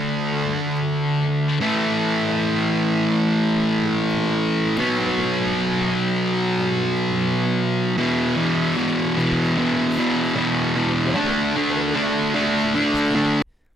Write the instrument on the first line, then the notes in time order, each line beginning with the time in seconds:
distorted electric guitar
Already playing: D3 A3 D4
1.61 A2 E3 A3
4.78 B2 F#3 B3
7.98 E2 B2 E3
8.37 E2 B2 E3
8.77 E2 B2 E3
9.17 E2 B2 E3
9.58 E2 B2 E3
9.98 E2 B2 E3
10.36 E2 B2 E3
10.76 E2 B2 E3
11.16 D3 A3 D4
11.56 D3 A3 D4
11.95 D3 A3 D4
12.35 D3 A3 D4
12.75 D3 A3 D4
13.15 D3 A3 D4